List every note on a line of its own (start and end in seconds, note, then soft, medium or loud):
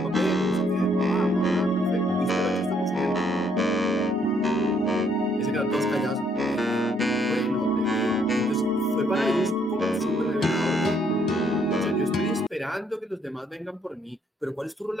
0.00 3.53 G#4 medium
0.00 10.38 D#5 medium
0.00 0.10 F#5 medium
0.00 0.10 G#5 medium
0.13 0.65 D#2 loud
0.13 0.63 F#3 medium
0.13 0.64 A#3 medium
0.13 0.64 C#4 medium
0.13 0.64 D#4 medium
0.13 0.65 F4 medium
0.13 3.53 C#5 medium
0.13 3.53 C#6 medium
0.79 1.12 F#3 medium
0.79 1.12 A#3 medium
0.79 1.12 C#4 medium
0.79 1.13 D#4 medium
0.79 1.13 G#4 medium
1.00 1.33 C#2 medium
1.22 2.54 F#3 medium
1.22 2.54 A#3 medium
1.22 2.54 C#4 medium
1.22 2.55 D#4 medium
1.22 1.30 E4 medium
1.31 2.58 F4 medium
1.43 1.60 F2 medium
1.43 1.83 C#5 medium
1.86 2.07 F5 medium
2.09 2.17 F#2 soft
2.09 2.27 F#5 medium
2.28 2.61 F#2 medium
2.28 2.69 F#5 medium
2.72 2.93 G#5 medium
2.95 3.10 C#2 medium
2.95 3.53 A#5 medium
3.14 3.47 F2 medium
3.56 4.08 F#2 loud
3.56 4.06 G#3 medium
3.56 4.07 A#3 medium
3.56 4.07 C#4 medium
3.56 4.07 D#4 medium
3.56 4.08 F#4 medium
3.56 6.96 G#4 medium
3.56 6.96 F#5 medium
3.56 6.96 A#5 medium
4.23 4.55 G#3 medium
4.23 4.55 A#3 medium
4.23 4.55 C#4 medium
4.23 4.56 D#4 medium
4.23 4.56 F#4 medium
4.43 4.76 D#2 medium
4.65 5.96 G#3 medium
4.65 5.97 A#3 medium
4.65 5.97 C#4 medium
4.65 5.97 D#4 medium
4.65 5.98 G#4 medium
4.86 5.03 F#2 medium
5.52 5.59 G#2 soft
5.72 6.04 G#2 medium
6.37 6.52 C#2 medium
6.57 6.90 A#2 medium
6.99 7.51 B2 loud
6.99 7.49 A3 medium
6.99 7.50 B3 medium
6.99 7.50 C#4 medium
6.99 7.50 D#4 medium
6.99 7.50 F#4 medium
6.99 10.39 A4 medium
6.99 10.39 B5 medium
6.99 10.39 C#6 medium
7.65 7.97 A3 medium
7.65 7.98 B3 medium
7.65 7.98 C#4 medium
7.65 7.98 D#4 medium
7.65 7.99 F#4 medium
7.86 8.18 A2 medium
8.08 9.39 A3 medium
8.08 9.40 B3 medium
8.08 9.40 C#4 medium
8.08 9.40 D#4 medium
8.08 9.41 F#4 medium
8.29 8.46 B2 medium
8.94 9.02 C#3 soft
9.14 9.47 C#3 medium
9.80 9.95 F#2 medium
10.00 10.33 D#2 medium
10.42 10.93 E2 loud
10.42 12.47 E3 medium
10.42 10.92 G#3 medium
10.42 10.92 B3 medium
10.42 10.93 D#4 medium
10.42 10.93 E4 medium
10.42 12.47 F#4 medium
10.42 10.93 F#4 medium
10.42 12.47 D#5 medium
10.42 12.47 G#5 medium
10.42 12.47 D#6 medium
10.85 12.47 D#4 medium
11.08 11.40 G#3 medium
11.08 11.41 B3 medium
11.08 11.41 D#4 medium
11.08 11.41 E4 medium
11.08 11.42 G#4 medium
11.28 11.61 D#2 medium
11.28 12.47 F#4 medium
11.51 12.47 G#3 medium
11.51 12.47 B3 medium
11.51 12.47 D#4 medium
11.51 12.47 E4 medium
11.51 12.47 F#4 medium
11.71 11.89 F#2 medium
12.14 12.47 G#3 medium
12.37 12.45 G#2 soft